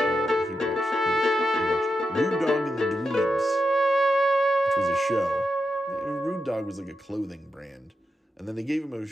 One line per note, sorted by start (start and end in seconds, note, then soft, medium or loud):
0.00 0.29 D4 medium
0.00 0.28 F#4 medium
0.00 0.28 A4 medium
0.00 0.28 B4 medium
0.00 0.29 D5 medium
0.28 0.60 E4 medium
0.28 0.60 F#4 soft
0.28 0.43 A4 medium
0.28 0.61 A4 medium
0.28 0.59 C#5 medium
0.59 0.76 E4 medium
0.59 0.76 F#4 medium
0.59 2.74 A4 medium
0.59 0.75 A4 medium
0.59 0.75 C#5 medium
0.76 0.92 E4 soft
0.76 0.92 F#4 soft
0.76 0.91 A4 soft
0.92 1.23 E4 soft
0.92 1.23 F#4 soft
0.92 1.24 A4 soft
0.92 1.22 C#5 soft
1.23 1.39 E4 medium
1.23 1.39 F#4 medium
1.23 1.38 A4 medium
1.23 1.38 C#5 medium
1.39 1.54 E4 soft
1.39 1.53 F#4 soft
1.39 1.54 A4 soft
1.54 1.69 E4 medium
1.54 1.70 F#4 medium
1.54 1.68 A4 medium
1.54 1.69 C#5 medium
1.69 2.00 E4 soft
1.69 2.01 F#4 soft
1.69 1.98 A4 soft
2.00 2.16 E4 soft
2.00 2.15 F#4 soft
2.00 2.16 A4 soft
2.15 2.31 E4 medium
2.15 2.32 F#4 medium
2.15 2.30 A4 medium
2.15 2.31 C#5 soft
2.31 2.46 E4 soft
2.31 2.46 F#4 soft
2.31 2.47 A4 soft
2.47 2.78 E4 medium
2.47 2.78 F#4 medium
2.47 2.79 A4 medium
2.47 2.76 C#5 medium
2.78 3.09 E4 medium
2.78 3.10 F#4 soft
2.78 3.05 A4 medium
2.78 3.04 C#5 soft
3.06 7.09 C#5 medium
3.10 7.11 E4 medium
3.10 7.13 B4 medium
3.10 6.37 C#5 medium
3.17 7.14 A4 medium